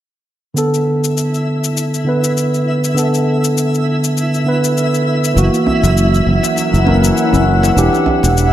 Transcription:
0.54 D3 B3 E4 A4 E5, shaker
0.74 shaker
1.04 shaker
1.17 shaker
1.34 shaker
1.64 shaker
1.77 shaker
1.94 shaker
2.04 D3 B3
2.09 B4
2.24 shaker
2.37 shaker
2.54 shaker
2.84 shaker
2.95 D3 B3, shaker
2.99 A4
3.14 shaker
3.44 shaker
3.57 shaker
3.74 shaker
4.04 shaker
4.17 shaker
4.34 shaker
4.44 D3 B3
4.48 B4
4.64 shaker
4.77 shaker
4.94 shaker
5.24 shaker
5.34 F#1 E3 F#3 A#3, shaker
5.38 F#4
5.54 shaker
5.66 djembe tone, djembe bass
5.82 F#1 F#5, djembe slap, shaker
5.97 shaker
6.05 C#4
6.14 shaker
6.22 E4
6.27 F#1 A#4, djembe tone
6.43 djembe slap, shaker
6.56 djembe slap, shaker
6.74 F#1, shaker
6.84 E3 A#3, djembe tone, djembe bass
6.88 A#4
7.04 shaker
7.17 shaker
7.33 F#1, djembe bass, shaker
7.46 djembe tone
7.63 djembe slap, shaker
7.74 E1 E3 D4 G4, shaker
7.93 djembe tone, shaker
8.06 djembe tone, djembe bass
8.23 E1, djembe slap, shaker
8.29 B3
8.37 shaker

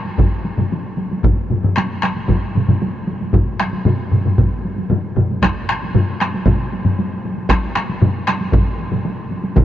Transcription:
0.05 taiko high
0.18 taiko, taiko low-mid, taiko mid, taiko high
0.45 taiko high
0.58 taiko low-mid, taiko mid, taiko high
0.72 taiko high
0.98 taiko high
1.11 taiko high
1.23 taiko, taiko low-mid, taiko mid, taiko high
1.50 taiko low-mid, taiko mid, taiko high
1.63 taiko low-mid, taiko mid, taiko high
1.76 taiko rim, taiko high
1.78 taiko rim
2.02 taiko rim, taiko high
2.04 taiko rim
2.16 taiko high
2.28 taiko, taiko low-mid, taiko mid, taiko high
2.55 taiko low-mid, taiko mid, taiko high
2.68 taiko low-mid, taiko mid, taiko high
2.82 taiko high
3.07 taiko high
3.21 taiko high
3.33 taiko, taiko low-mid, taiko mid, taiko high
3.60 taiko rim, taiko high
3.73 taiko high
3.85 taiko low-mid, taiko mid, taiko high
4.12 taiko low-mid, taiko mid, taiko high
4.25 taiko low-mid, taiko mid, taiko high
4.38 taiko, taiko low-mid, taiko mid, taiko high
4.65 taiko high
4.78 taiko high
4.90 taiko low-mid, taiko mid, taiko high
5.16 taiko low-mid, taiko mid, taiko high
5.31 taiko high
5.42 taiko rim, taiko, taiko high
5.69 taiko rim
5.83 taiko high
5.95 taiko low-mid, taiko mid, taiko high
6.20 taiko rim, taiko high
6.34 taiko high
6.46 taiko, taiko low-mid, taiko mid, taiko high
6.73 taiko high
6.85 taiko low-mid, taiko mid, taiko high
6.99 taiko high
7.25 taiko high
7.38 taiko high
7.49 taiko rim, taiko, taiko high
7.75 taiko rim, taiko high
7.89 taiko high
8.02 taiko low-mid, taiko mid, taiko high
8.27 taiko rim, taiko high
8.41 taiko high
8.53 taiko, taiko low-mid, taiko mid, taiko high
8.80 taiko high
8.91 taiko low-mid, taiko mid, taiko high
9.05 taiko high
9.31 taiko high
9.44 taiko high
9.56 taiko, taiko low-mid, taiko mid, taiko high

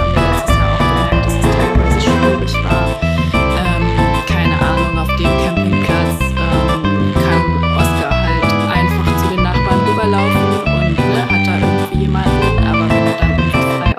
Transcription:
Already playing: E1 D5
0.16 B3 E4 G#4 E5, bombo rim, cowbell, high conga, short guiro
0.32 bombo rim, short guiro
0.48 G#1 D5, bombo low, bombo rim, cowbell, low conga, long guiro
0.80 B1 B3 E4 G#4 D5, bombo rim, cowbell, high conga, short guiro
0.96 bombo rim, short guiro
1.12 A1 C5, bombo low, bombo rim, cowbell, low conga, high timbale, long guiro
1.28 high timbale
1.43 C4 E4 G#4 A4, bombo rim, cowbell, high conga, short guiro
1.59 A4, bombo rim, low timbale, short guiro
1.75 C2 A4, bombo low, bombo rim, cowbell, low conga, low timbale, long guiro
1.83 A4
1.91 high conga, low timbale
2.07 E2 C4 E4 B4 C5, bombo rim, cowbell, high conga, low conga, low timbale, short guiro
2.23 C5, bombo rim, low timbale, short guiro
2.38 A1, long guiro
2.54 D5
2.70 C4 E4 A4 E5, high conga, short guiro
2.86 short guiro
3.02 E2 E5, long guiro
3.18 C5, high conga
3.34 C2 C4 E4 A4 D5, high conga, short guiro
3.50 short guiro
3.65 A1 C5, long guiro
3.82 A4
3.98 C4 E4 A4, high conga, short guiro
4.14 C5, short guiro
4.29 E2 D5, long guiro
4.45 C5, high conga
4.61 C2 C4 E4 B4, high conga, short guiro
4.77 C5, short guiro
4.93 C2, long guiro
5.09 D5
5.24 C4 E4 G4 E5, high conga, short guiro
5.41 short guiro
5.57 G2 E5, long guiro
5.72 C5, high conga
5.88 E2 C4 E4 A4 D5, high conga, short guiro
6.05 short guiro
6.20 C2 C5, long guiro
6.37 C5
6.51 C4 E4 A4, high conga, short guiro
6.68 D5, short guiro
6.84 G2 C5, long guiro
7.00 high conga
7.15 E2 C4 E4 G4, high conga, short guiro
7.32 B4, short guiro
7.48 E2, long guiro
7.63 D5
7.79 B3 E4 G#4 E5, high conga, short guiro
7.95 short guiro
8.11 B1 E5, long guiro
8.27 B4
8.42 G#2 B3 E4 G#4 D5, high conga, short guiro
8.59 short guiro
8.75 E2 B4, long guiro
8.91 G#4
9.06 B3 E4 G#4, high conga, short guiro
9.22 B4, short guiro
9.38 B1 D5, long guiro
9.54 B4, high conga
9.70 G#2 B3 E4 B4, high conga, short guiro
9.86 B4, short guiro
10.03 G2, long guiro
10.18 D5
10.34 B3 D4 G4, high conga, short guiro
10.51 short guiro
10.66 D2 E5, long guiro
10.82 E5
10.98 B2 B3 D4 G4 B4, high conga, short guiro
11.14 D5, short guiro
11.30 G2 G5, long guiro
11.62 B3 D4 G4, high conga, short guiro
11.78 short guiro
11.94 D2, long guiro
12.26 B1 B3 D4 G4, high conga, short guiro
12.42 A1 C5, short guiro
12.58 A2, bombo low, bombo rim, long guiro
12.74 D5
12.90 C4 E4 A4 E5, bombo rim, high conga, short guiro
13.06 bombo rim, short guiro
13.22 E2 E5, bombo low, bombo rim, long guiro
13.38 C5, high conga
13.54 C3 C4 E4 A4 D5, bombo rim, high conga, short guiro
13.70 bombo rim, short guiro
13.86 A2 C5, bombo low, bombo rim, long guiro

